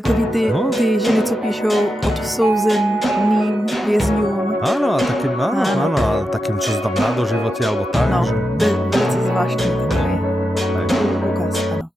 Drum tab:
HH |x-xx-xx-xx-x|x-xx-xx-xx-x|x-xx-xx-xx-x|
SD |---o-----o-o|---o-----o--|---o-----o--|
BD |o-----o-----|o-----o-----|o-----o-----|